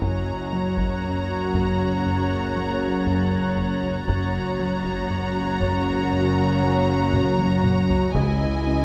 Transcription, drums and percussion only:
0.01 taiko medium
0.78 taiko medium
1.54 taiko medium
3.06 taiko low medium
3.57 taiko medium
3.83 taiko low soft
4.08 taiko medium
4.84 taiko medium
5.61 taiko medium
7.13 taiko mid medium
7.39 taiko high medium
7.64 taiko mid medium
7.89 taiko low medium
8.15 taiko loud

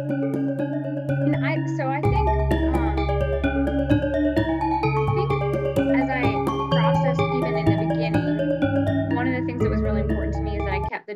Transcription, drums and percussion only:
0.09 kendang high soft
0.34 kendang slap soft
0.34 kendang high soft
0.47 kendang slap soft
0.59 kendang slap soft
0.59 kendang high soft
0.84 kendang slap soft
0.97 kendang slap soft
1.09 kendang low medium
1.22 kendang slap soft
1.33 kendang slap soft
1.33 kendang low soft
2.05 kendang high medium
2.05 kendang low medium
2.52 kendang slap soft
2.52 kendang high medium
2.52 kendang low medium
2.75 kendang slap soft
2.75 kendang high medium
2.87 kendang slap soft
3.10 kendang slap soft
3.21 kendang slap soft
3.21 kendang low medium
3.33 kendang slap soft
3.44 kendang slap soft
3.44 kendang low medium
3.67 kendang high medium
3.79 kendang slap soft
3.91 kendang high medium
3.91 kendang low medium
4.37 kendang slap soft
4.37 kendang high medium
4.37 kendang low medium
4.61 kendang slap soft
4.73 kendang slap soft
4.97 kendang slap soft
5.07 kendang slap soft
5.07 kendang low medium
5.18 kendang slap soft
5.30 kendang slap soft
5.30 kendang low medium
5.53 kendang high medium
5.66 kendang slap soft
5.76 kendang high medium
5.76 kendang low medium
6.25 kendang slap soft
6.25 kendang high medium
6.25 kendang low medium
6.47 kendang slap soft
6.47 kendang high medium
6.59 kendang slap soft
6.94 kendang slap soft
6.94 kendang low medium
7.06 kendang slap soft
7.18 kendang slap soft
7.18 kendang low medium
7.42 kendang high medium
7.54 kendang slap soft
7.67 kendang high medium
7.67 kendang low medium
7.78 kendang slap soft
7.91 kendang slap soft
8.14 kendang slap soft
8.14 kendang high medium
8.14 kendang low medium
8.39 kendang slap soft
8.50 kendang slap soft
8.76 kendang slap soft
8.87 kendang slap soft
8.87 kendang low medium
9.61 kendang high soft
9.61 kendang low medium
9.85 kendang slap soft
9.85 kendang low soft
10.10 kendang slap soft
10.10 kendang high soft
10.23 kendang slap soft
10.35 kendang slap soft
10.72 kendang slap soft
10.84 kendang slap soft
10.84 kendang low soft

